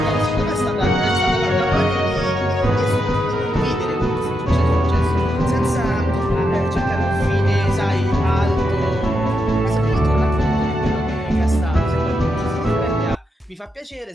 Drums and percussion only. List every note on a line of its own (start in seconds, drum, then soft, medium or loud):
0.03 snare soft
0.15 snare soft
0.37 concert bass drum medium
0.37 snare medium
0.48 snare soft
0.60 snare soft
0.82 concert bass drum medium
0.82 snare medium
0.94 snare soft
1.05 snare soft
1.27 concert bass drum medium
1.27 snare medium
1.50 snare soft
1.61 snare medium
1.72 concert bass drum medium
1.95 snare soft
2.18 concert bass drum medium
2.41 snare soft
2.63 concert bass drum medium
2.63 snare medium
3.09 concert bass drum medium
3.09 snare medium
3.55 concert bass drum medium
3.55 snare medium
4.02 concert bass drum medium
4.02 snare medium
4.48 concert bass drum medium
4.48 snare medium
4.48 crash soft
4.71 snare soft
4.83 snare medium
4.94 concert bass drum medium
4.94 snare medium
5.16 snare soft
5.28 snare soft
5.39 concert bass drum medium
5.39 snare medium
5.62 snare medium
5.73 snare soft
5.84 concert bass drum medium
5.84 snare medium
6.18 snare soft
6.30 concert bass drum medium
6.53 snare soft
6.77 concert bass drum medium
6.77 snare medium
6.88 snare soft
7.00 snare soft
7.22 concert bass drum medium
7.22 snare medium
7.45 snare soft
7.67 concert bass drum medium
7.67 snare medium
7.79 snare soft
7.90 snare medium
8.13 concert bass drum medium
8.13 snare medium
8.35 snare soft
8.46 snare soft
8.57 concert bass drum medium
8.57 snare medium
8.80 snare soft
8.91 snare soft
9.03 concert bass drum medium
9.03 snare medium
9.25 snare soft
9.37 snare soft
9.48 concert bass drum medium
9.48 snare medium
9.82 snare soft
9.93 concert bass drum medium
10.17 snare soft
10.40 concert bass drum medium
10.40 snare medium
10.52 snare soft
10.62 snare soft
10.85 concert bass drum medium
10.85 snare medium
11.07 snare soft
11.30 concert bass drum medium
11.30 snare medium
11.41 snare soft
11.53 snare soft
11.76 concert bass drum medium
11.76 snare medium
11.76 crash soft
11.98 snare soft
12.08 snare soft
12.19 concert bass drum medium
12.19 snare medium
12.43 snare soft
12.54 snare soft
12.65 concert bass drum medium
12.65 snare medium
12.88 snare soft
12.99 snare soft
13.11 concert bass drum medium
13.11 snare medium